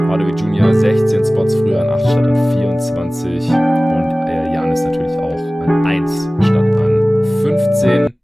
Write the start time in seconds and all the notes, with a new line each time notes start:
Already playing: E3 D4 F#4 G#4
0.58 A2 C#3 A3
0.63 G4 A4
1.71 D5
2.04 B2 B3 D4
2.09 A4
3.48 E3 B3 D4 C#5
3.53 G5
4.60 B4
5.32 G#4
5.67 E3 D4 F#4 G#4
6.38 A2 C#3 G3 A4
6.43 A4
7.50 D5
7.83 B2 F#3 C#4
7.88 A4
7.92 D4